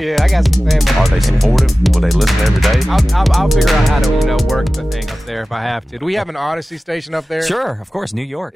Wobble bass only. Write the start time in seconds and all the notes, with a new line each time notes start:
0.18 A#1
0.70 F1
1.76 A#1
2.28 A#1
2.99 G#1
3.51 D#1
4.57 G#1
5.09 G#1
5.44 G#1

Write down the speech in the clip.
Yeah, I got some fam up there. Are there. they supportive? Will they listen every day? I'll, I'll I'll figure out how to you know work the thing up there if I have to. Do we have an Audacy station up there? Sure, of course, New York.